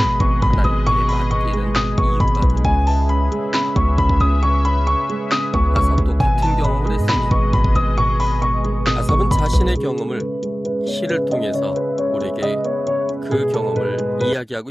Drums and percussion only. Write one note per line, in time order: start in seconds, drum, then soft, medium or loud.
0.20 kick loud
0.20 closed hi-hat medium
0.42 kick loud
0.42 closed hi-hat medium
0.54 kick medium
0.64 closed hi-hat medium
0.87 closed hi-hat medium
1.09 open hi-hat medium
1.31 closed hi-hat medium
1.54 closed hi-hat medium
1.76 snare loud
1.76 clap medium
1.76 closed hi-hat medium
1.98 kick loud
1.98 closed hi-hat medium
2.20 kick loud
2.20 closed hi-hat soft
2.28 closed hi-hat medium
2.35 closed hi-hat medium
2.42 kick loud
2.42 closed hi-hat medium
2.50 closed hi-hat medium
2.57 closed hi-hat medium
2.65 kick loud
2.65 closed hi-hat medium
2.87 open hi-hat medium
3.09 closed hi-hat medium
3.32 closed hi-hat medium
3.54 snare loud
3.54 clap loud
3.54 closed hi-hat medium
3.76 kick loud
3.76 closed hi-hat medium
3.98 kick loud
3.98 closed hi-hat medium
4.09 kick medium
4.20 closed hi-hat medium
4.42 closed hi-hat medium
4.65 closed hi-hat medium
4.87 closed hi-hat medium
5.09 closed hi-hat medium
5.31 snare loud
5.31 clap medium
5.31 closed hi-hat medium
5.53 kick loud
5.53 closed hi-hat medium
5.76 kick medium
5.76 closed hi-hat medium
5.98 kick loud
5.98 closed hi-hat medium
6.20 kick loud
6.20 closed hi-hat medium
6.43 open hi-hat medium
6.65 closed hi-hat medium
6.87 closed hi-hat medium
7.09 snare loud
7.09 clap loud
7.09 closed hi-hat medium
7.31 kick loud
7.31 closed hi-hat medium
7.53 kick medium
7.53 closed hi-hat medium
7.65 kick loud
7.76 closed hi-hat medium
7.98 closed hi-hat medium
8.20 open hi-hat medium
8.42 closed hi-hat medium
8.65 closed hi-hat medium
8.87 snare loud
8.87 clap medium
8.87 closed hi-hat medium
9.09 kick loud
9.09 closed hi-hat medium
9.31 kick loud
9.31 closed hi-hat soft
9.39 closed hi-hat medium
9.46 closed hi-hat medium
9.53 kick loud
9.53 closed hi-hat medium
9.61 closed hi-hat medium
9.68 closed hi-hat medium
9.76 closed hi-hat medium
9.98 closed hi-hat medium
10.20 closed hi-hat medium
10.43 closed hi-hat medium
10.65 closed hi-hat medium
10.87 closed hi-hat medium
11.09 closed hi-hat medium
11.31 closed hi-hat medium
11.54 closed hi-hat medium
11.76 closed hi-hat medium
11.98 closed hi-hat medium
12.21 closed hi-hat medium
12.43 closed hi-hat medium
12.64 closed hi-hat medium
12.87 closed hi-hat medium
13.09 closed hi-hat medium
13.31 closed hi-hat medium
13.54 closed hi-hat medium
13.76 closed hi-hat medium
13.98 closed hi-hat medium
14.20 closed hi-hat medium